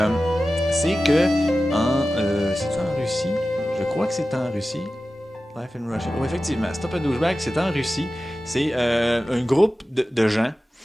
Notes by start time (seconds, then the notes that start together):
Already playing: A3 C4 F4
0.03 E2 B4
0.45 D5
0.84 G3 D4 E4 E5
1.48 C5
1.70 D5
2.38 D5
2.60 A2 C5
3.57 A3 C4 G4
4.72 C5
5.35 A5
5.90 A1 E2
5.97 G3 A4
6.01 A3 C4
6.08 E4